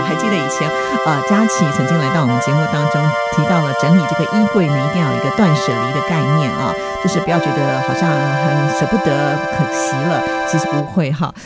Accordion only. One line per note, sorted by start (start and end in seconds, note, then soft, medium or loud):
0.00 2.23 G4 medium
0.00 2.23 C5 medium
0.00 2.23 E5 medium
0.00 7.23 C6 medium
2.27 4.64 A#4 medium
2.27 4.64 D5 medium
2.27 4.64 F5 medium
4.66 7.24 G4 medium
4.66 7.24 D5 medium
4.66 7.24 E5 soft
7.26 10.80 E4 medium
7.26 10.80 C5 soft
7.26 10.80 D5 medium
7.26 10.79 G5 medium